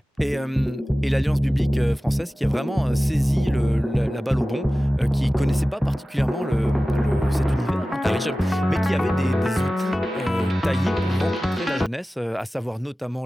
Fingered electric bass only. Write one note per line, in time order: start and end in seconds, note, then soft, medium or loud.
0.19 0.29 C#2 loud
0.55 0.63 C#2 medium
0.89 1.20 C#2 loud
1.26 1.55 C#2 medium
1.60 1.91 C#2 medium
2.06 2.16 C#2 loud
2.43 2.51 C#2 medium
2.77 3.08 C#2 medium
3.13 3.43 C#2 medium
3.47 3.78 C#2 medium
3.94 4.04 C#2 medium
4.30 4.38 C#2 medium
4.64 4.95 C#2 loud
5.01 5.30 C#2 medium
5.35 5.66 C#2 medium
5.81 5.91 C#2 loud
6.18 6.26 C#2 medium
6.52 6.83 C#2 medium
6.88 7.18 C#2 medium
7.22 7.53 C#2 medium
7.69 7.79 F#2 loud
8.05 8.13 F#2 medium
8.39 8.70 F#2 loud
8.76 9.05 F#2 medium
9.09 9.41 F#2 medium
9.56 9.66 F#2 loud
9.93 10.01 F#2 medium
10.27 10.58 F#2 loud
10.63 10.93 F#2 medium
10.97 11.28 F#2 medium
11.44 11.54 F#2 loud
11.80 11.86 F#2 medium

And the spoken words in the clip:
Et, euh, et l'Alliance biblique euh, française qui a vraiment euh, saisi le, la, balle au bon, euh, qui connaissait pas particulièrement le, le cet univers, hein, Ah oui. Mais qui avait des, des outils euh, taillés pour rencontrer la jeunesse, à savoir notamment